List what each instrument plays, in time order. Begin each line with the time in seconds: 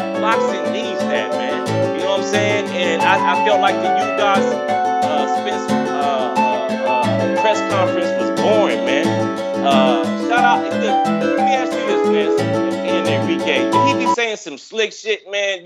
Already playing: steel-string acoustic guitar G3 C#4
0.00 steel-string acoustic guitar E4 A4, clean electric guitar E5
0.14 steel-string acoustic guitar G3 C#4 E4 A4, clean electric guitar C#5
0.31 steel-string acoustic guitar D3 A3 C4 F#4 A4, clean electric guitar B4
0.48 steel-string acoustic guitar C4 F#4 A4, clean electric guitar D5
0.65 steel-string acoustic guitar A3 C4 F#4 A4, clean electric guitar D5
0.82 steel-string acoustic guitar C4 F#4 A4
0.99 steel-string acoustic guitar D3 A3 C4 F#4 A4
1.15 steel-string acoustic guitar C4 F#4 A4
1.32 steel-string acoustic guitar A3 C4 F#4 A4
1.49 steel-string acoustic guitar C4 F#4 A4
1.66 steel-string acoustic guitar A2 E3 G3 C#4 G4 A4
1.82 steel-string acoustic guitar G3 C#4 G4 A4
1.99 steel-string acoustic guitar G3 C#4 G4 A4
2.16 steel-string acoustic guitar G3 C#4 G4 A4
2.33 steel-string acoustic guitar A2 E3 G3 C#4 G4 A4
2.49 steel-string acoustic guitar G3 C#4 G4 A4
2.66 steel-string acoustic guitar G3 C#4 G4 A4
2.83 steel-string acoustic guitar G3 C#4 G4 A4
3.00 steel-string acoustic guitar A2 E3 G3 C#4 G4 A4, clean electric guitar A5
3.16 steel-string acoustic guitar G3 C#4 G4 A4, clean electric guitar B5
3.33 steel-string acoustic guitar G3 C#4 G4 A4, clean electric guitar A5
3.50 steel-string acoustic guitar G3 C#4 G4 A4, clean electric guitar F#5
3.67 steel-string acoustic guitar A2 E3 G3 C#4 G4 A4, clean electric guitar E5
3.84 steel-string acoustic guitar G3 C#4 G4 A4, clean electric guitar F#5
4.00 steel-string acoustic guitar G3 C#4 G4 A4, clean electric guitar E5
4.17 steel-string acoustic guitar G3 C#4 G4 A4, clean electric guitar C#5
4.34 steel-string acoustic guitar D3 A3 C4 F#4 A4, clean electric guitar B4
4.51 steel-string acoustic guitar C4 F#4 A4, clean electric guitar D5
4.68 steel-string acoustic guitar A3 C4 F#4 A4, clean electric guitar F#5
4.85 steel-string acoustic guitar C4 F#4 A4
5.02 steel-string acoustic guitar D3 A3 C4 F#4 A4
5.17 steel-string acoustic guitar C4 F#4 A4
5.35 steel-string acoustic guitar A3 C4 F#4 A4
5.51 steel-string acoustic guitar C4 F#4 A4
5.68 steel-string acoustic guitar D3 A3 C4 F#4 A4
5.85 steel-string acoustic guitar C4 F#4 A4
6.01 steel-string acoustic guitar A3 C4 F#4 A4
6.19 steel-string acoustic guitar C4 F#4 A4
6.36 steel-string acoustic guitar D3 A3 C4 F#4 A4, clean electric guitar A5
6.52 steel-string acoustic guitar C4 F#4 A4, clean electric guitar E5
6.69 steel-string acoustic guitar A3 C4 F#4 A4, clean electric guitar C5
6.86 steel-string acoustic guitar C4 F#4 A4, clean electric guitar A5
7.02 steel-string acoustic guitar A2 E3 G3 C#4 E4 A4, clean electric guitar E5
7.19 steel-string acoustic guitar G3 C#4 E4 A4, clean electric guitar C5
7.36 steel-string acoustic guitar G3 C#4 E4 A4, clean electric guitar A5
7.53 steel-string acoustic guitar G3 C#4 E4 A4, clean electric guitar E5
7.70 steel-string acoustic guitar A2 E3 G3 C#4 E4 A4, clean electric guitar C5
7.86 steel-string acoustic guitar G3 C#4 E4 A4, clean electric guitar C#5
8.02 steel-string acoustic guitar G3 C#4 E4 A4
8.19 steel-string acoustic guitar G3 C#4 E4 A4
8.37 steel-string acoustic guitar A2 E3 G3 C#4 E4 A4
8.52 steel-string acoustic guitar G3 C#4 E4 A4
8.69 steel-string acoustic guitar G3 C#4 E4 A4
8.87 steel-string acoustic guitar G3 C#4 E4 A4
9.03 steel-string acoustic guitar A2 E3 G3 C#4 E4 A4
9.20 steel-string acoustic guitar G3 C#4 E4 A4
9.36 steel-string acoustic guitar G3 C#4 E4 A4
9.54 steel-string acoustic guitar G3 C#4 E4 A4
9.71 steel-string acoustic guitar E3 G#3 D4 E4 B4
9.87 steel-string acoustic guitar D4 E4 B4
10.03 steel-string acoustic guitar G#3 D4 E4 B4
10.20 steel-string acoustic guitar D4 E4 B4
10.37 steel-string acoustic guitar E3 G#3 D4 E4 B4, clean electric guitar G5
10.54 steel-string acoustic guitar D4 E4 B4, clean electric guitar E5
10.71 steel-string acoustic guitar G#3 D4 E4 B4, clean electric guitar C5
10.88 steel-string acoustic guitar D4 E4 B4, clean electric guitar G5
11.05 steel-string acoustic guitar E3 G#3 D4 E4 B4, clean electric guitar E5
11.21 steel-string acoustic guitar D4 E4 B4, clean electric guitar C5
11.37 steel-string acoustic guitar G#3 D4 E4 B4, clean electric guitar G5
11.54 steel-string acoustic guitar D4 E4 B4, clean electric guitar E5
11.71 steel-string acoustic guitar E3 G#3 D4 E4 B4, clean electric guitar C5
11.88 steel-string acoustic guitar D4 E4 B4, clean electric guitar G#4
12.04 steel-string acoustic guitar G#3 D4 E4 B4
12.21 steel-string acoustic guitar D4 E4 B4
12.37 steel-string acoustic guitar A2 E3 G3 C#4 E4 A4
12.53 steel-string acoustic guitar G3 C#4 E4 A4
12.71 steel-string acoustic guitar G3 C#4 E4 A4
12.88 steel-string acoustic guitar G3 C#4 E4 A4
13.05 steel-string acoustic guitar A2 E3 G3 C#4 E4 A4
13.22 steel-string acoustic guitar G3 C#4 E4 A4
13.39 steel-string acoustic guitar G3 C#4 E4 A4
13.56 steel-string acoustic guitar G3 C#4 E4 A4
13.72 steel-string acoustic guitar A2 E3 G3 C#4 E4 A4, clean electric guitar B5
13.89 steel-string acoustic guitar G3 C#4 E4 A4
14.06 steel-string acoustic guitar G3 C#4 E4 A4, clean electric guitar B5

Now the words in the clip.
Boxing needs that, man. You know what I'm saying? And I, I felt like the you guys uh Spence uh, uh uh press conference was boring, man. Uh shout out the, let me ask you this, Ness uh, and Enrique. Did he be saying some slick shit, man?